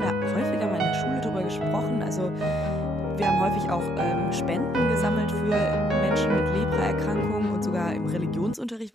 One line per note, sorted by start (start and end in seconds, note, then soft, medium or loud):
0.00 2.37 G#2 soft
0.00 0.21 B4 medium
0.22 0.54 G#3 soft
0.22 0.42 C#5 medium
0.41 0.74 D#4 soft
0.41 0.61 D#5 medium
0.61 0.94 G#4 soft
0.61 0.81 E5 medium
0.80 1.13 D#3 soft
0.80 1.61 F#5 medium
1.03 1.34 G#3 soft
1.22 1.54 D#4 soft
1.44 1.75 G#4 soft
1.61 1.94 D#3 soft
1.61 2.41 E5 medium
1.82 2.14 G#3 soft
2.02 2.34 D#4 soft
2.22 2.42 G#4 soft
2.41 4.73 D#2 soft
2.41 3.24 D#5 medium
2.62 2.95 G3 soft
2.82 3.16 C#4 soft
3.04 3.36 A#4 soft
3.22 3.55 A#2 soft
3.22 3.99 G#5 medium
3.44 3.74 G3 soft
3.62 3.92 C#4 soft
3.80 4.11 A#4 soft
3.99 4.30 A#2 soft
3.99 4.76 G5 medium
4.18 4.49 G3 soft
4.37 4.68 C#4 soft
4.57 4.76 A#4 soft
4.75 5.50 E2 medium
4.75 5.52 B4 medium
4.95 5.25 G#3 soft
5.15 5.45 B3 soft
5.33 5.52 G#4 soft
5.52 6.30 D#2 medium
5.52 5.91 D#5 medium
5.72 6.04 G#3 soft
5.90 6.24 B3 soft
5.90 6.11 C#5 medium
6.11 6.33 D#4 medium
6.11 6.32 A#4 medium
6.30 7.15 D#2 medium
6.30 6.73 B4 medium
6.54 6.87 G3 soft
6.72 7.09 C#4 soft
6.72 7.17 A#4 medium
6.95 7.17 D#4 soft
7.16 8.54 G#2 soft
7.16 8.54 G#4 medium
7.40 7.75 G#3 soft
7.61 7.96 B3 soft
7.83 8.17 D#4 soft
8.04 8.38 D#3 soft
8.26 8.54 G#3 soft
8.48 8.54 B3 soft